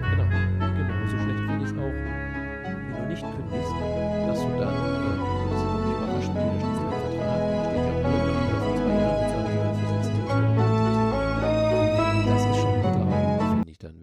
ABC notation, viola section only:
X:1
M:6/8
L:1/16
Q:3/8=71
K:C#m
V:1 name="Viola section"
z2 C2 C2 z2 ^B,2 B,2 | z2 C2 C2 z2 C2 C2 | [K:E] [B,G] [EB] [B,G] [EB] [B,G] [EB] [B,G] [EB] [B,G] [EB] [B,G] [EB] | [B,F] [DA] [B,F] [DA] [B,F] [DA] [B,F] [DA] [B,F] [DA] [B,F] [DA] |
[B,G] [EB] [B,G] [EB] [B,G] [EB] [B,G] [EB] [B,G] [EB] [B,G] [EB] | [B,G] [EB] [B,G] [EB] [B,G] [EB] [B,G] [EB] [B,G] [EB] [B,G] [EB] | z2 F2 F2 z2 F2 F2 | z2 [EG]2 [EG]2 z2 [DA]2 [DA]2 |]